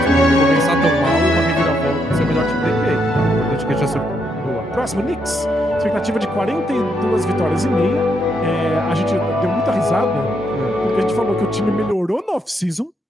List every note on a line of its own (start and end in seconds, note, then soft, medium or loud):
0.04 0.50 E2 loud
0.04 0.13 G#3 loud
0.04 0.56 C#4 loud
0.04 0.13 D4 medium
0.04 0.55 C#5 loud
0.04 0.34 C#5 loud
0.04 1.04 G#5 loud
0.04 0.54 C#6 loud
0.30 0.38 G#3 medium
0.30 0.38 D4 medium
0.55 1.00 E2 medium
0.55 0.64 G#3 medium
0.55 0.80 B3 medium
0.55 0.64 B3 medium
0.55 0.64 D4 medium
0.55 0.63 B4 medium
0.55 0.83 B4 loud
0.55 0.81 B5 loud
0.80 0.89 G#3 medium
0.80 1.06 D4 loud
0.80 0.89 D4 medium
0.80 1.06 D5 loud
0.80 1.07 D5 loud
0.80 0.89 D6 loud
1.06 1.51 E2 loud
1.06 1.14 G#3 medium
1.06 1.14 D4 medium
1.06 1.57 E4 loud
1.06 1.56 E4 loud
1.06 1.59 E5 loud
1.06 1.56 E5 loud
1.06 1.56 G#5 loud
1.06 1.56 E6 loud
1.31 1.40 G#3 medium
1.31 1.40 D4 medium
1.56 2.03 E2 medium
1.56 1.65 G#3 medium
1.56 1.82 C#4 loud
1.56 1.83 C#4 loud
1.56 1.65 D4 medium
1.56 1.65 C#5 loud
1.56 1.83 C#5 medium
1.56 1.91 E5 medium
1.56 1.65 C#6 loud
1.83 1.91 G#3 medium
1.83 2.08 B3 medium
1.83 1.91 D4 medium
1.83 1.91 B4 medium
1.83 1.90 B4 medium
1.83 2.08 B5 medium
2.09 2.57 A1 medium
2.09 2.85 A2 loud
2.09 2.17 F#3 medium
2.09 2.62 B3 loud
2.09 2.17 D4 medium
2.09 2.61 B4 loud
2.09 2.64 B4 loud
2.09 3.90 F#5 medium
2.09 2.61 B5 loud
2.36 2.44 F#3 medium
2.36 2.44 D4 medium
2.62 3.09 A1 medium
2.62 2.71 F#3 medium
2.62 3.94 A3 medium
2.62 3.17 B3 medium
2.62 2.70 D4 medium
2.62 3.91 A4 medium
2.62 3.94 A4 medium
2.62 3.94 A5 medium
2.88 2.96 F#3 medium
2.88 2.96 D4 medium
3.15 3.62 A1 medium
3.15 3.90 A2 loud
3.15 3.23 E3 medium
3.15 3.41 A3 medium
3.15 3.23 C#4 medium
3.41 3.49 E3 medium
3.41 3.69 B3 medium
3.41 3.50 C#4 medium
3.68 4.14 A1 medium
3.68 3.76 E3 medium
3.68 3.95 C#4 medium
3.68 3.76 C#4 medium
3.94 4.03 E3 medium
3.94 4.07 A3 medium
3.94 4.03 C#4 medium
4.09 4.14 G3 medium
4.19 5.68 D2 medium
4.19 4.68 D3 soft
4.19 4.68 F#3 soft
4.19 4.32 A3 soft
4.19 5.17 D4 soft
4.19 4.44 F#4 medium
4.19 4.68 F#4 soft
4.19 4.31 A4 medium
4.19 5.17 F#5 medium
4.19 4.32 F#5 soft
4.45 4.57 A3 soft
4.45 4.53 A4 medium
4.45 4.70 C#5 medium
4.45 4.57 F#5 soft
4.69 5.22 F#3 soft
4.69 4.83 A3 soft
4.69 5.21 A3 soft
4.69 5.20 F#4 soft
4.69 4.95 G4 medium
4.69 4.81 B4 medium
4.69 4.82 F#5 soft
4.94 5.08 A3 soft
4.94 5.19 A4 medium
4.94 5.06 C#5 medium
4.94 5.07 F#5 soft
5.20 5.47 E3 medium
5.20 5.33 A3 soft
5.20 5.71 A3 medium
5.20 5.71 D4 soft
5.20 5.94 A4 medium
5.20 5.71 A4 soft
5.20 5.94 D5 medium
5.20 5.32 F#5 medium
5.20 5.73 B5 medium
5.46 5.70 D3 medium
5.46 5.58 A3 medium
5.46 5.58 F#5 soft
5.71 6.21 F#1 medium
5.71 6.21 F#2 medium
5.71 6.21 D3 medium
5.71 5.83 A3 soft
5.71 5.97 B3 medium
5.71 6.22 C#4 medium
5.71 6.21 A4 medium
5.71 5.83 F#5 medium
5.71 5.97 A5 medium
5.96 6.21 A3 medium
5.96 6.08 A3 medium
5.96 6.21 A4 medium
5.96 6.13 C#5 medium
5.96 6.07 F#5 soft
5.96 6.72 G5 medium
6.14 6.21 C#5 medium
6.20 8.17 G1 medium
6.20 8.17 G2 medium
6.20 6.72 E3 medium
6.20 6.72 G3 medium
6.20 7.21 B3 medium
6.20 6.33 B3 medium
6.20 6.71 G4 medium
6.20 8.21 G4 medium
6.20 6.72 B4 medium
6.20 6.33 D6 medium
6.47 6.58 B3 medium
6.47 6.58 D6 medium
6.70 6.95 D3 medium
6.70 8.20 B3 medium
6.70 6.83 B3 medium
6.70 7.20 D4 medium
6.70 7.20 F#4 medium
6.70 6.95 B5 medium
6.70 6.83 D6 medium
6.95 8.18 D3 medium
6.95 7.08 B3 medium
6.95 7.22 A5 medium
6.95 7.08 D6 medium
7.21 7.33 B3 medium
7.21 7.71 D4 medium
7.21 7.29 D4 medium
7.21 7.46 G4 medium
7.21 8.20 G5 medium
7.21 7.33 D6 medium
7.45 7.57 B3 medium
7.45 7.54 F#4 medium
7.45 7.57 A4 medium
7.45 7.58 D6 medium
7.70 7.82 B3 medium
7.70 7.79 E4 medium
7.70 8.20 G4 medium
7.70 8.18 B4 medium
7.70 7.83 D6 medium
7.95 8.07 B3 medium
7.95 8.03 D4 medium
7.95 8.08 D6 medium
8.19 10.19 G#1 medium
8.19 10.19 G#2 medium
8.19 9.72 E3 medium
8.19 9.19 B3 medium
8.19 9.17 B3 medium
8.19 8.70 C#4 medium
8.19 9.19 E4 medium
8.19 8.46 G#4 medium
8.19 8.31 B4 loud
8.19 8.70 E5 medium
8.19 9.18 D6 medium
8.45 8.71 A4 medium
8.45 8.57 C#5 medium
8.70 10.20 B3 medium
8.70 8.96 C#5 medium
8.70 8.82 E5 medium
8.70 9.23 G#5 medium
8.96 9.19 B4 medium
8.96 9.21 D5 medium
9.20 10.22 B3 medium
9.20 9.28 G#4 medium
9.20 9.95 B4 medium
9.20 9.98 E5 medium
9.20 9.47 B5 medium
9.20 10.22 D6 medium
9.46 10.22 G#4 medium
9.46 9.71 A5 medium
9.72 9.96 G#3 medium
9.72 10.23 G#5 medium
9.97 10.23 G#3 medium
9.97 10.23 G#4 medium
9.97 10.24 B4 medium
10.23 11.26 A1 medium
10.23 10.69 A2 medium
10.23 11.29 F#3 medium
10.23 11.28 F#3 medium
10.23 11.28 A3 medium
10.23 11.28 D4 medium
10.23 11.28 F#4 medium
10.23 11.92 F#4 medium
10.23 11.92 A4 medium
10.23 11.92 F#5 medium
10.23 11.30 D6 medium
10.75 11.50 A2 medium
11.28 11.92 A1 medium
11.28 11.92 E3 medium
11.28 11.92 C#4 medium
11.28 11.92 A4 medium
11.28 11.92 C#6 medium
11.53 11.79 B2 medium
11.80 11.92 C#3 medium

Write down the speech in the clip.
Tipo, começar tão mal e uma reviravolta de ser o melhor time da NBA. Importante que a gente acertou. Boa. Próximo, Knicks. Expectativa de 42 vitórias e meia. É, a gente deu muita risada É. porque a gente falou que o time melhorou no off-season.